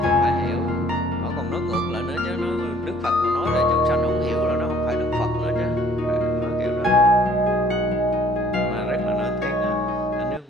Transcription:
\new Staff \with { instrumentName = "Harp" } { \time 4/4 \key ees \minor \tempo 4 = 70 << { <f'' aes'' bes''>4 bes''4 d'''8 f'''4 ees'''8 | des'''2 bes''2 | aes''4 ges''4 f''4 des''4 | } \\ { <f,, f, aes f'>16 d'16 bes16 f'16 d'16 bes16 d'16 f'16 f16 d'16 bes16 f'16 d'16 bes16 d'16 f'16 | <ees,, ees,>16 ees'16 bes16 ges'16 ees'16 bes16 ees'16 ges'16 bes,16 ees'16 bes16 ges'16 ees'16 bes16 ees'16 ges'16 | ces,16 ees'16 aes16 aes'16 ees'16 aes16 ees'16 aes'16 ces,16 ees'16 aes16 aes'16 ees'16 aes16 ees'16 aes'16 | } >> }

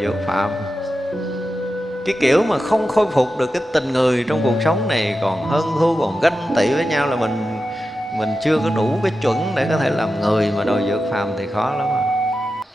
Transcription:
<<
  \new Staff \with { instrumentName = "Flute" } { \time 12/8 \key a \major \tempo 4. = 58 d''4 cis''8 b'1 r8 | cis''4 e''8 b''4 a''8 gis''4 fis''4. e''8 | gis''4 fis''8 e''2~ e''8 r8 fis''4 b''8 | }
  \new Staff \with { instrumentName = "Grand piano" } { \time 12/8 \key a \major fis,4. fis4. <b d' e' a'>2. | a,4. e4. <b cis' e' b'>2. | a,4. e4. <b d' fis' b'>2. | }
>>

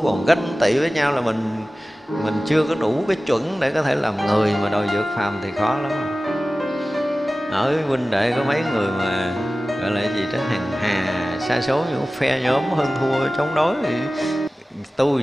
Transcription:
<<
  \new Staff \with { instrumentName = "Grand piano" } { \time 6/8 \key c \phrygian \tempo 4. = 58 <ees aes bes des' f'>2. | <ees aes bes des' aes'>2. | \key ees \major <g' g''>8 <f' f''>8 <f' f''>4 <ees' ees''>8 <ees' ees''>8 | <d' d''>8 <c' c''>8 <d' d''>8 <ees' ees''>4 r8 |
<fis' fis''>8 <f' f''>8 <f' f''>4 <dis' dis''>8 <dis' dis''>8 | <cis' cis''>8 <dis' dis''>8 <dis' dis''>8 <fis' fis''>4 r8 | <g' g''>8 <f' f''>8 <f' f''>4 <ees' ees''>8 <ees' ees''>8 | }
  \new Staff \with { instrumentName = "Grand piano" } { \clef bass \time 6/8 \key c \phrygian r2. | r2. | \key ees \major <ees g d''>2. | <ees g f'>2. |
<b, ais dis'>8 r4 <b, ais dis'>8 r4 | <b, ais dis'>8 r2 r8 | <ees g d'>4. r4 <ees g d''>8 | }
>>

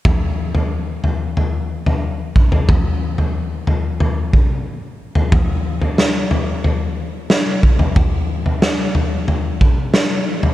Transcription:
\new DrumStaff \with { instrumentName = "Drums" } \drummode { \time 4/4 \tempo 4 = 91 <bd tomfh>8. tomfh16 r8 tomfh8 tomfh8. tomfh16 r8 bd16 tomfh16 | <bd tomfh>8. tomfh16 r8 tomfh8 tomfh8 bd8 r8. tomfh16 | <bd tomfh>8. tomfh16 sn8 tomfh8 tomfh4 sn8 bd16 tomfh16 | <bd tomfh>8. tomfh16 sn8 tomfh8 tomfh8 bd8 sn8. tomfh16 | }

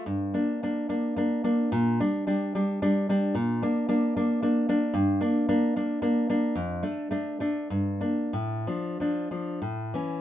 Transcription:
\new Staff \with { instrumentName = "Nylon-string guitar" } { \time 3/4 \key g \dorian \tempo 4 = 109 g,8 <bes d'>8 <bes d'>8 <bes d'>8 <bes d'>8 <bes d'>8 | bes,8 <g d'>8 <g d'>8 <g d'>8 <g d'>8 <g d'>8 | \key d \minor bes,8 <bes d'>8 <bes d'>8 <bes d'>8 <bes d'>8 <bes d'>8 | g,8 <bes d'>8 <bes d'>8 <bes d'>8 <bes d'>8 <bes d'>8 |
f,8 <a d'>8 <a d'>8 <a d'>8 g,8 <bes d'>8 | a,8 <f d'>8 <f d'>8 <f d'>8 a,8 <e cis'>8 | }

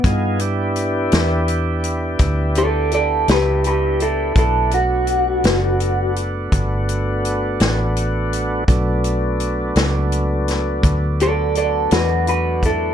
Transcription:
<<
  \new Staff \with { instrumentName = "Clean electric guitar" } { \time 12/8 \key b \minor \tempo 4. = 56 b8 r2. <a' d''>8 <a' d''>8 <g' b'>8 <g' b'>8 <e' a'>8 | <e' a'>8 fis'2 r2. r8 | r2. r8 <a' d''>8 <a' d''>8 <fis' b'>8 <fis' b'>8 <e' a'>8 | }
  \new Staff \with { instrumentName = "Tonewheel organ" } { \time 12/8 \key b \minor <b dis' eis' gis'>8 <b d' e' g'>1~ <b d' e' g'>4. | <a b d' fis'>1. | <fis a b d'>1. | }
  \new Staff \with { instrumentName = "Fingered electric bass" } { \clef bass \time 12/8 \key b \minor g,4. e,4. d,4. cis,4. | b,,4. fis,,4. g,,4. a,,4. | b,,4. cis,4. d,4. e,4. | }
  \new DrumStaff \with { instrumentName = "Drums" } \drummode { \time 12/8 <hh bd>8 hh8 hh8 <hh sn>8 hh8 hh8 <hh bd>8 hh8 hh8 <hh sn>8 hh8 hh8 | <hh bd>8 hh8 hh8 <hh sn>8 hh8 hh8 <hh bd>8 hh8 hh8 <hh sn>8 hh8 hh8 | <hh bd>8 hh8 hh8 <hh sn>8 hh8 <hh sn>8 <hh bd>8 hh8 hh8 <hh sn>8 hh8 <hh bd>8 | }
>>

